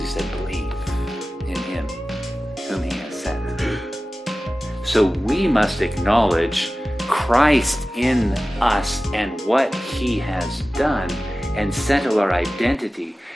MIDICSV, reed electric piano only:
0, 0, Header, 1, 2, 480
1, 0, Start_track
1, 0, Key_signature, -5, "minor"
1, 0, Tempo, 681818
1, 608, Time_signature, 4, 2, 24, 8
1, 8974, End_track
2, 0, Start_track
2, 0, Title_t, "Reed electric piano"
2, 0, Program_c, 0, 4
2, 0, Control_c, 0, 64, 127
2, 0, Note_on_c, 0, 61, 83
2, 0, Note_on_c, 0, 65, 71
2, 0, Note_on_c, 0, 68, 74
2, 0, Note_on_c, 0, 84, 90
2, 584, Note_off_c, 0, 61, 0
2, 587, Note_off_c, 0, 65, 0
2, 590, Note_off_c, 0, 68, 0
2, 591, Note_off_c, 0, 84, 0
2, 614, Note_on_c, 0, 61, 87
2, 622, Note_on_c, 0, 65, 84
2, 628, Note_on_c, 0, 68, 83
2, 631, Note_on_c, 0, 84, 98
2, 1787, Note_off_c, 0, 61, 0
2, 1791, Note_off_c, 0, 65, 0
2, 1794, Note_off_c, 0, 68, 0
2, 1795, Note_off_c, 0, 84, 0
2, 1812, Note_on_c, 0, 61, 87
2, 1814, Note_on_c, 0, 65, 81
2, 1817, Note_on_c, 0, 68, 82
2, 1820, Note_on_c, 0, 75, 92
2, 2155, Note_off_c, 0, 61, 0
2, 2156, Note_off_c, 0, 65, 0
2, 2158, Note_off_c, 0, 68, 0
2, 2159, Note_off_c, 0, 75, 0
2, 2190, Note_on_c, 0, 61, 73
2, 2194, Note_on_c, 0, 65, 65
2, 2198, Note_on_c, 0, 68, 67
2, 2198, Note_on_c, 0, 75, 83
2, 2506, Note_off_c, 0, 61, 0
2, 2508, Note_off_c, 0, 65, 0
2, 2510, Note_off_c, 0, 68, 0
2, 2510, Note_off_c, 0, 75, 0
2, 2532, Note_on_c, 0, 60, 82
2, 2535, Note_on_c, 0, 63, 75
2, 2536, Control_c, 0, 64, 0
2, 2540, Note_on_c, 0, 68, 76
2, 2548, Note_on_c, 0, 72, 88
2, 2672, Control_c, 0, 64, 127
2, 3706, Note_off_c, 0, 60, 0
2, 3707, Note_off_c, 0, 63, 0
2, 3710, Note_off_c, 0, 68, 0
2, 3714, Note_off_c, 0, 72, 0
2, 3728, Note_on_c, 0, 60, 78
2, 3733, Note_on_c, 0, 63, 77
2, 3739, Note_on_c, 0, 68, 77
2, 3747, Note_on_c, 0, 72, 89
2, 4424, Note_off_c, 0, 60, 0
2, 4426, Note_off_c, 0, 63, 0
2, 4429, Note_off_c, 0, 68, 0
2, 4433, Note_off_c, 0, 72, 0
2, 4444, Note_on_c, 0, 60, 88
2, 4452, Note_on_c, 0, 63, 79
2, 4457, Note_on_c, 0, 68, 86
2, 4465, Note_on_c, 0, 72, 97
2, 5622, Note_off_c, 0, 60, 0
2, 5626, Note_off_c, 0, 63, 0
2, 5628, Note_off_c, 0, 68, 0
2, 5632, Note_off_c, 0, 72, 0
2, 5656, Note_on_c, 0, 60, 84
2, 5657, Note_on_c, 0, 63, 74
2, 5661, Note_on_c, 0, 68, 80
2, 5662, Note_on_c, 0, 77, 96
2, 5997, Note_off_c, 0, 60, 0
2, 5998, Note_off_c, 0, 63, 0
2, 6000, Note_off_c, 0, 68, 0
2, 6000, Note_off_c, 0, 77, 0
2, 6031, Note_on_c, 0, 63, 67
2, 6032, Note_on_c, 0, 60, 74
2, 6037, Note_on_c, 0, 68, 70
2, 6041, Note_on_c, 0, 77, 88
2, 6346, Note_off_c, 0, 63, 0
2, 6347, Note_off_c, 0, 60, 0
2, 6349, Note_off_c, 0, 68, 0
2, 6351, Note_off_c, 0, 77, 0
2, 6369, Note_on_c, 0, 61, 74
2, 6372, Note_on_c, 0, 65, 68
2, 6377, Control_c, 0, 64, 0
2, 6379, Note_on_c, 0, 68, 79
2, 6382, Note_on_c, 0, 84, 89
2, 6488, Control_c, 0, 64, 127
2, 7544, Note_off_c, 0, 61, 0
2, 7546, Note_off_c, 0, 65, 0
2, 7549, Note_off_c, 0, 68, 0
2, 7551, Note_off_c, 0, 84, 0
2, 7566, Note_on_c, 0, 61, 87
2, 7574, Note_on_c, 0, 65, 80
2, 7578, Note_on_c, 0, 68, 71
2, 7586, Note_on_c, 0, 84, 90
2, 8263, Note_off_c, 0, 61, 0
2, 8267, Note_off_c, 0, 65, 0
2, 8269, Note_off_c, 0, 68, 0
2, 8273, Note_off_c, 0, 84, 0
2, 8286, Note_on_c, 0, 61, 87
2, 8290, Note_on_c, 0, 65, 80
2, 8295, Note_on_c, 0, 68, 77
2, 8302, Note_on_c, 0, 84, 99
2, 8974, Note_off_c, 0, 61, 0
2, 8974, Note_off_c, 0, 65, 0
2, 8974, Note_off_c, 0, 68, 0
2, 8974, Note_off_c, 0, 84, 0
2, 8974, End_track
0, 0, End_of_file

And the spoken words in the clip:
He said, Believe in him whom he has sent. So we must acknowledge Christ in us and what he has done and settle our identity